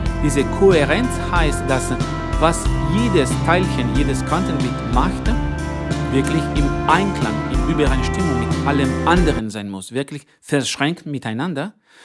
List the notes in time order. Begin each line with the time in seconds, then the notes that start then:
0.05 F1 F3 E4 C5 A5 G6, kick, closed hi-hat
0.39 closed hi-hat
0.71 F4 F6, snare, closed hi-hat
1.04 C4 G6, closed hi-hat
1.36 F4 F6, kick, closed hi-hat
1.69 closed hi-hat
2.00 E4 E6, snare, closed hi-hat
2.33 C4 D6, kick, closed hi-hat
2.65 C2 C3 E4 G4 C5 A#5 C6, kick, closed hi-hat
2.98 E6, closed hi-hat
3.30 D4 G4, snare, closed hi-hat
3.63 G3 A6, closed hi-hat
3.95 C4 G4 G6, kick, closed hi-hat
4.27 E4 E6, closed hi-hat
4.60 G4, snare, closed hi-hat
4.93 G3, kick, closed hi-hat
5.26 D2 D3 F3 D4 C5 D5 A5 G6, kick, closed hi-hat
5.58 E4, closed hi-hat
5.90 F4 F6, snare, closed hi-hat
6.24 C4 G6, closed hi-hat
6.56 F4 F6, kick, closed hi-hat
6.88 A4, closed hi-hat
7.21 E4 E6, snare, closed hi-hat
7.53 C4 F4 D6, kick, closed hi-hat
7.86 E2 G4 E5 A5 C6, kick, closed hi-hat
8.19 E6, closed hi-hat
8.51 C4 G4, snare, closed hi-hat
8.83 C4 A6, closed hi-hat
9.16 G4 G6, kick, closed hi-hat